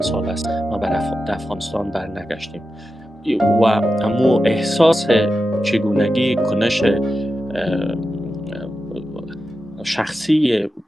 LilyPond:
<<
  \new Staff \with { instrumentName = "Felt piano" } { \time 4/4 \key des \major \tempo 4 = 70 <bes' ees''>8 <des'' f''>8 <ees'' g''>2~ <ees'' g''>8 r8 | <des'' f''>8 <c'' ees''>8 <aes' des''>4 <c'' ees''>8 <bes' des''>8 <aes' c''>8 <c'' ees''>8 | <aes' des''>2. r4 | }
  \new Staff \with { instrumentName = "Felt piano" } { \clef bass \time 4/4 \key des \major ees,4 <ees g des'>2. | aes,4 <f aes des'>4 aes,4 <ees aes c'>4 | des,4 <ees f des'>2. | }
>>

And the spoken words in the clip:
سال است ما بر افغانستان برنگشتیم. و امو احساس چگونگی کنش شخصی